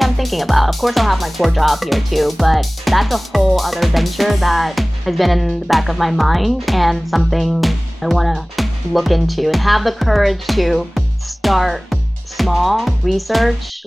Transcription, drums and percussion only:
0.01 kick, snare, closed hi-hat
0.15 closed hi-hat
0.25 closed hi-hat, open hi-hat
0.39 closed hi-hat
0.49 kick, closed hi-hat
0.73 closed hi-hat, open hi-hat
0.87 snare, closed hi-hat
0.96 kick, snare, closed hi-hat
1.11 snare
1.20 closed hi-hat, open hi-hat
1.34 snare, closed hi-hat
1.44 kick, cross-stick, closed hi-hat
1.58 closed hi-hat
1.68 closed hi-hat, open hi-hat
1.82 cross-stick, closed hi-hat
1.92 kick, snare, closed hi-hat
2.06 closed hi-hat
2.16 open hi-hat
2.30 closed hi-hat
2.39 kick, closed hi-hat
2.54 kick
2.63 closed hi-hat, open hi-hat
2.77 snare, closed hi-hat
2.87 kick, snare, closed hi-hat
3.01 snare
3.11 closed hi-hat, open hi-hat
3.25 closed hi-hat
3.35 kick, cross-stick, closed hi-hat
3.49 closed hi-hat
3.58 closed hi-hat, open hi-hat
3.72 cross-stick, snare, closed hi-hat
3.82 kick, snare, closed hi-hat
3.96 snare
4.06 open hi-hat
4.20 snare, closed hi-hat
4.30 kick, closed hi-hat, crash
4.53 closed hi-hat
4.68 snare
4.77 kick, snare, closed hi-hat
4.92 snare
5.01 closed hi-hat
5.15 snare
5.25 kick, closed hi-hat
5.39 closed hi-hat
5.49 closed hi-hat
5.63 closed hi-hat
5.73 kick, snare
5.87 snare
5.96 open hi-hat
6.20 kick, closed hi-hat
6.35 kick
6.44 closed hi-hat
6.59 snare
6.68 kick, snare, closed hi-hat
6.92 closed hi-hat
7.16 kick, closed hi-hat
7.30 closed hi-hat
7.40 closed hi-hat
7.63 kick, snare
7.78 closed hi-hat
7.87 closed hi-hat
8.10 kick, closed hi-hat
8.35 closed hi-hat
8.49 snare
8.58 kick, snare, closed hi-hat
8.72 snare
8.82 closed hi-hat
8.97 snare
9.06 kick, closed hi-hat
9.21 closed hi-hat
9.30 closed hi-hat
9.44 closed hi-hat
9.53 kick, snare, closed hi-hat
9.68 snare
9.77 open hi-hat
10.01 kick, closed hi-hat
10.16 kick
10.25 closed hi-hat
10.39 snare
10.49 kick, snare, closed hi-hat
10.72 closed hi-hat
10.96 kick, closed hi-hat
11.11 closed hi-hat
11.21 closed hi-hat
11.44 kick, snare, closed hi-hat
11.58 closed hi-hat
11.68 closed hi-hat
11.92 kick, closed hi-hat
12.16 closed hi-hat
12.31 snare
12.39 kick, snare, closed hi-hat
12.53 snare
12.63 closed hi-hat
12.77 snare
12.87 kick, closed hi-hat
13.01 closed hi-hat
13.11 closed hi-hat
13.25 closed hi-hat
13.34 kick, snare, closed hi-hat
13.49 snare
13.59 open hi-hat

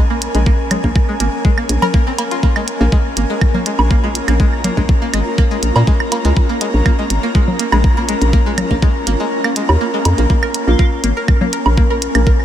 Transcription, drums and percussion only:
0.22 closed hi-hat
0.35 closed hi-hat
0.46 kick
0.71 closed hi-hat, low conga, high woodblock
0.84 kick
0.96 kick
1.20 closed hi-hat
1.45 kick
1.58 high woodblock
1.69 closed hi-hat
1.82 low conga, low woodblock
1.94 kick
2.18 closed hi-hat, low woodblock
2.31 closed hi-hat
2.43 kick
2.56 high woodblock
2.68 closed hi-hat
2.92 kick
3.17 closed hi-hat
3.41 kick, high woodblock
3.54 low conga
3.66 closed hi-hat
3.79 low woodblock
3.91 kick
4.15 closed hi-hat
4.28 closed hi-hat, high woodblock
4.40 kick
4.64 closed hi-hat, low conga
4.77 kick
4.89 kick
5.14 closed hi-hat, high woodblock
5.38 kick
5.63 closed hi-hat
5.76 low woodblock
5.87 kick
6.00 high woodblock
6.12 closed hi-hat, low woodblock
6.25 closed hi-hat
6.37 kick
6.61 closed hi-hat
6.86 kick, high woodblock
7.10 closed hi-hat
7.35 kick
7.48 low conga
7.59 closed hi-hat
7.72 high woodblock, low woodblock
7.84 kick
8.09 closed hi-hat
8.22 closed hi-hat
8.33 kick
8.58 closed hi-hat, low conga, high woodblock
8.71 kick
8.82 kick
9.07 closed hi-hat
9.44 high woodblock
9.56 closed hi-hat
9.69 low woodblock
10.05 closed hi-hat, low woodblock
10.18 closed hi-hat
10.30 kick
10.43 high woodblock
10.54 closed hi-hat
10.79 kick
11.04 closed hi-hat
11.28 kick, high woodblock
11.41 low conga
11.53 closed hi-hat
11.66 low woodblock
11.77 kick
12.02 closed hi-hat
12.15 closed hi-hat, high woodblock
12.27 kick

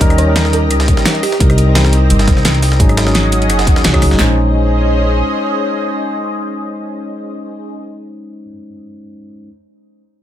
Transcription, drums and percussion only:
0.01 kick, closed hi-hat
0.10 cross-stick, closed hi-hat
0.18 closed hi-hat
0.36 snare, closed hi-hat
0.45 snare
0.53 closed hi-hat
0.71 cross-stick, closed hi-hat
0.80 snare, closed hi-hat
0.88 kick, closed hi-hat
0.97 snare
1.06 snare, closed hi-hat
1.15 closed hi-hat
1.23 cross-stick, closed hi-hat, open hi-hat
1.32 snare
1.40 kick, closed hi-hat
1.50 cross-stick, closed hi-hat
1.58 closed hi-hat
1.75 snare, closed hi-hat
1.85 snare
1.93 closed hi-hat
2.10 closed hi-hat
2.19 snare, closed hi-hat
2.28 kick, snare, closed hi-hat
2.37 snare
2.45 snare, closed hi-hat
2.55 closed hi-hat
2.62 snare, closed hi-hat, open hi-hat
2.72 snare
2.80 kick, closed hi-hat
2.89 cross-stick, closed hi-hat
2.97 snare, closed hi-hat
3.07 snare
3.15 snare, closed hi-hat
3.32 closed hi-hat
3.42 closed hi-hat
3.50 cross-stick, closed hi-hat
3.59 snare, closed hi-hat
3.67 kick, closed hi-hat
3.76 snare
3.84 snare, closed hi-hat
3.94 kick, cross-stick, closed hi-hat
4.02 cross-stick, closed hi-hat, open hi-hat
4.11 snare
4.19 snare

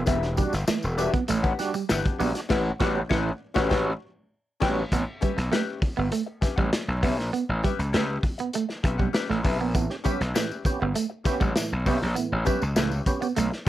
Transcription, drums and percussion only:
0.06 kick, closed hi-hat, tambourine
0.23 snare, closed hi-hat
0.37 kick, closed hi-hat, tambourine
0.53 snare, closed hi-hat, tambourine
0.68 snare, tambourine
0.83 tambourine
0.98 closed hi-hat, tambourine
1.14 kick, closed hi-hat
1.28 closed hi-hat, tambourine
1.44 kick, closed hi-hat
1.59 snare, closed hi-hat, tambourine
1.74 closed hi-hat, tambourine
1.89 snare, tambourine
2.05 kick, closed hi-hat
2.20 open hi-hat, tambourine
2.35 snare, closed hi-hat
2.50 kick, snare, crash
2.80 kick, snare
3.11 kick, snare
3.56 kick, snare
3.71 kick, snare
4.62 kick, snare, crash
4.92 kick, closed hi-hat
5.22 kick, closed hi-hat
5.38 snare, closed hi-hat
5.52 snare, closed hi-hat
5.82 kick, open hi-hat
6.12 closed hi-hat
6.42 kick, snare, closed hi-hat
6.58 kick
6.73 snare, closed hi-hat
7.03 kick, open hi-hat
7.19 snare
7.34 closed hi-hat
7.64 kick, closed hi-hat
7.80 closed hi-hat
7.94 snare, closed hi-hat
8.23 kick, open hi-hat
8.39 closed hi-hat
8.53 closed hi-hat
8.70 snare
8.84 kick, closed hi-hat
8.99 kick
9.14 snare, closed hi-hat
9.30 snare
9.45 kick, open hi-hat
9.75 kick, closed hi-hat, tambourine
9.90 snare
10.04 kick, closed hi-hat, tambourine
10.21 snare, closed hi-hat
10.35 snare, closed hi-hat, tambourine
10.51 tambourine
10.65 kick, closed hi-hat, tambourine
10.95 closed hi-hat, tambourine
11.25 kick, snare, closed hi-hat, tambourine
11.41 kick, tambourine
11.56 snare, closed hi-hat, tambourine
11.86 kick, open hi-hat, tambourine
12.02 snare
12.16 closed hi-hat, tambourine
12.46 kick, closed hi-hat, tambourine
12.62 tambourine
12.76 snare, closed hi-hat, tambourine
12.91 tambourine
13.06 kick, closed hi-hat, tambourine
13.22 closed hi-hat, tambourine
13.36 closed hi-hat, tambourine
13.53 snare

